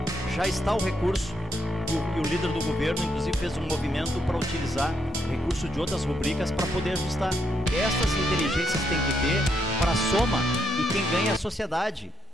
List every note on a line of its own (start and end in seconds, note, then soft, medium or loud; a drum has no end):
0.00 0.80 B2 medium
0.00 0.42 D4 medium
0.00 1.16 F#4 medium
0.07 0.37 B1 medium
0.07 0.78 C#5 medium
0.07 snare medium
0.07 closed hi-hat medium
0.43 0.73 B1 medium
0.43 1.16 D4 medium
0.43 closed hi-hat medium
0.79 1.09 G#1 medium
0.79 1.16 C#5 medium
0.79 closed hi-hat medium
1.15 1.45 A1 medium
1.15 2.97 A2 medium
1.15 kick medium
1.15 closed hi-hat medium
1.51 1.81 A1 medium
1.51 2.59 A3 medium
1.51 closed hi-hat medium
1.87 2.18 A1 medium
1.87 3.33 C#4 medium
1.87 closed hi-hat soft
2.24 2.54 A1 medium
2.24 2.96 A4 medium
2.24 snare loud
2.24 closed hi-hat medium
2.60 2.90 A1 medium
2.60 3.33 A3 medium
2.60 closed hi-hat medium
2.96 3.27 D2 medium
2.96 3.34 A4 medium
2.96 closed hi-hat medium
3.33 3.63 E1 medium
3.33 5.15 E2 medium
3.33 kick medium
3.33 closed hi-hat medium
3.69 3.99 E1 medium
3.69 4.77 G#3 medium
3.69 closed hi-hat soft
4.05 4.36 E1 medium
4.05 5.51 B3 medium
4.05 closed hi-hat soft
4.41 4.71 E1 medium
4.41 5.14 E4 medium
4.41 snare loud
4.41 closed hi-hat medium
4.78 5.07 E1 medium
4.78 5.51 G#3 medium
4.78 closed hi-hat soft
5.14 5.44 E1 medium
5.14 5.51 E4 medium
5.14 closed hi-hat medium
5.51 5.80 D2 medium
5.51 7.32 D3 medium
5.51 kick medium
5.51 closed hi-hat medium
5.86 6.16 D2 medium
5.86 6.94 A3 medium
5.86 closed hi-hat soft
6.23 6.52 D2 medium
6.23 7.68 D4 medium
6.23 closed hi-hat soft
6.59 6.88 D2 medium
6.59 7.30 F#4 medium
6.59 snare medium
6.59 closed hi-hat medium
6.94 7.24 D2 medium
6.94 7.67 A3 medium
6.94 closed hi-hat medium
7.31 7.60 A#1 medium
7.31 7.67 F#4 medium
7.31 closed hi-hat medium
7.66 8.01 B1 medium
7.66 8.01 B2 medium
7.66 8.75 B2 medium
7.66 8.01 F#3 medium
7.66 8.02 B3 loud
7.66 8.42 D5 medium
7.66 kick loud
7.66 crash loud
8.01 8.37 D2 medium
8.01 8.37 D3 medium
8.01 8.75 F#3 medium
8.01 8.37 A3 medium
8.01 8.38 D4 loud
8.01 kick medium
8.01 ride medium
8.39 8.75 B3 medium
8.39 8.76 F#5 medium
8.39 muted distorted electric guitar stroke medium
8.39 muted picked electric bass stroke soft
8.39 ride medium
8.74 9.44 C#2 medium
8.74 9.46 C#3 medium
8.74 9.45 G#3 loud
8.74 9.46 C#4 loud
8.74 9.48 F#5 loud
8.74 snare loud
8.74 ride medium
9.11 9.47 G#3 medium
9.11 ride medium
9.46 9.81 A2 medium
9.46 10.15 A2 medium
9.46 10.17 A3 medium
9.46 10.17 E4 medium
9.46 10.17 A4 medium
9.46 9.58 E5 medium
9.46 kick loud
9.46 ride medium
9.82 10.18 A2 medium
9.82 11.23 D5 medium
9.82 kick loud
9.82 ride medium
10.16 10.52 B1 medium
10.16 10.52 B2 medium
10.16 10.89 B2 medium
10.16 10.53 F#3 loud
10.16 10.53 B3 medium
10.16 kick loud
10.16 ride medium
10.54 10.90 B3 medium
10.54 muted distorted electric guitar stroke medium
10.54 muted picked electric bass stroke soft
10.54 ride medium
10.90 11.37 A2 medium
10.90 11.37 A3 loud
10.90 11.37 E4 loud
10.90 11.37 A4 loud
10.90 snare loud
10.90 ride loud
11.26 11.37 A3 medium
11.26 ride medium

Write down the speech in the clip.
já está o recurso. E o, e o, líder do governo, inclusive, fez um movimento para utilizar recursos de outras rubricas para poder ajustar. Estas inteligências tem que ter para soma e quem ganha é a sociedade.